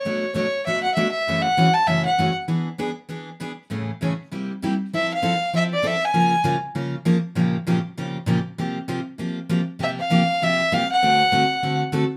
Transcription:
Already playing: violin C#5
0.05 steel-string acoustic guitar B2 F#3 A3 D4 F#4
0.34 steel-string acoustic guitar B2 F#3 A3 D4 F#4, violin C#5
0.66 steel-string acoustic guitar B2 F#3 A3 D4 F#4, violin E5
0.83 violin F#5
0.94 steel-string acoustic guitar B2 F#3 A3 D4 F#4, violin E5
1.11 violin E5
1.27 steel-string acoustic guitar F#2 C#3 E3 A3 C#4 F#4
1.42 violin F#5
1.57 steel-string acoustic guitar F#2 C#3 E3 A3 C#4 F#4
1.73 violin A5
1.87 steel-string acoustic guitar F#2 C#3 E3 A3 C#4 F#4, violin E5
2.05 violin F#5
2.18 steel-string acoustic guitar F#2 C#3 E3 A3 C#4 F#4
2.48 steel-string acoustic guitar E3 B3 D4 G#4
2.78 steel-string acoustic guitar E3 B3 D4 G#4
3.09 steel-string acoustic guitar E3 B3 D4 G#4
3.40 steel-string acoustic guitar E3 B3 D4 G#4
3.70 steel-string acoustic guitar A2 C#3 E3 A3 C#4 G#4
4.01 steel-string acoustic guitar A2 C#3 E3 A3 C#4 G#4
4.31 steel-string acoustic guitar C3 G3 A#3 E4 G4
4.62 steel-string acoustic guitar C3 G3 A#3 E4 G4
4.93 steel-string acoustic guitar F3 C4 E4 A4, violin E5
5.14 violin F5
5.22 steel-string acoustic guitar F3 C4 E4 A4
5.53 steel-string acoustic guitar F3 C4 E4 A4, violin E5
5.73 violin D5
5.82 steel-string acoustic guitar F3 C4 E4 A4
5.87 violin E5
6.05 violin G#5
6.14 steel-string acoustic guitar C#3 F3 A#3 F4 A#4
6.44 steel-string acoustic guitar C#3 F3 A#3 F4 A#4
6.75 steel-string acoustic guitar C#3 F3 A#3 F4 A#4
7.05 steel-string acoustic guitar C#3 F3 A#3 F4 A#4
7.35 steel-string acoustic guitar A#2 C#3 F3 A#3 F4 G4
7.67 steel-string acoustic guitar A#2 C#3 F3 A#3 F4 G4
7.97 steel-string acoustic guitar A#2 C#3 F3 A#3 F4 G4
8.26 steel-string acoustic guitar A#2 C#3 F3 A#3 F4 G4
8.58 steel-string acoustic guitar C3 F3 A#3 F4 G4
8.88 steel-string acoustic guitar C3 F3 A#3 F4 G4
9.18 steel-string acoustic guitar C3 F3 A#3 F4 G4
9.49 steel-string acoustic guitar C3 F3 A#3 F4 G4
9.79 steel-string acoustic guitar C3 F3 A#3 F4 G4, violin E5
9.99 violin F5
10.10 steel-string acoustic guitar C3 F3 A#3 F4 G4
10.42 steel-string acoustic guitar C3 F3 A#3 F4 G4, violin E5
10.72 steel-string acoustic guitar C3 F3 A#3 F4 G4, violin F5
10.91 violin F#5
11.02 steel-string acoustic guitar D3 A3 C4 F#4 A4
11.32 steel-string acoustic guitar D3 A3 C4 F#4 A4
11.63 steel-string acoustic guitar D3 A3 C4 F#4 A4
11.92 steel-string acoustic guitar D3 A3 C4 F#4 A4

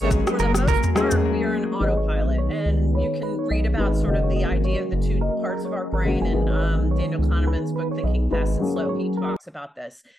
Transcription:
Already playing: grand piano F#3 G#3 A#3 C#4 G#4, analog synth pad F#3 A#3 G#4, marimba A#4
0.00 analog synth bass G#1
0.11 kick, shaker
0.27 cross-stick, shaker
0.39 analog synth bass F#1, clean electric guitar A#4, shaker
0.54 cross-stick, shaker
0.68 clean electric guitar A#4, kick, shaker
0.83 mid tom, shaker
0.95 grand piano F#3 G#3 A3 C#4 G#4, cross-stick, shaker
1.03 grand piano A#3
1.11 mid tom, shaker
1.80 analog synth bass G#1, grand piano D#3 G#3 B3 G4, analog synth pad D#3 B3 G#4, marimba D#5
1.89 grand piano G#4
1.97 clean electric guitar C#5
2.10 clean electric guitar D#5
2.25 analog synth bass B1
2.38 clean electric guitar C#5
2.66 analog synth bass C#2
2.95 clean electric guitar B4, marimba C#5
3.23 clean electric guitar B4
3.39 clean electric guitar C#5
3.51 analog synth bass B1, clean electric guitar D#5
3.78 analog synth bass G#1, grand piano D#3 G#3 B3 G#4, clean electric guitar B4
4.06 analog synth bass F#1, grand piano C#3 G#3 A#3 F#4, analog synth pad F#3 A#3, marimba D#5
4.24 clean electric guitar C#5
4.36 clean electric guitar D#5
4.51 analog synth bass G#1
4.65 clean electric guitar C#5
4.92 analog synth bass F#1
5.21 clean electric guitar A#4, marimba D#5
5.50 clean electric guitar A#4
5.65 clean electric guitar C#5
5.93 analog synth bass G#1, clean electric guitar A#4
6.04 grand piano C#3 G#3 A#3 F#4
6.21 analog synth bass F#1, clean electric guitar G#4
6.33 analog synth bass G#1, grand piano D#3 G#3 B3 G#4, analog synth pad D#3 B3
6.50 clean electric guitar C#5
6.63 clean electric guitar D#5
6.78 analog synth bass B1
6.91 clean electric guitar C#5
7.19 analog synth bass C#2
7.48 clean electric guitar B4
7.76 clean electric guitar B4
7.91 clean electric guitar C#5
8.04 analog synth bass B1, clean electric guitar D#5
8.31 analog synth bass G#1, grand piano D#3 G#3 B3 B4, clean electric guitar B4
8.59 grand piano F#3 A#3 C#4 G#4, analog synth pad F#3 A#3 G#4
8.76 clean electric guitar C#5
8.89 clean electric guitar C#5
9.17 clean electric guitar A#4

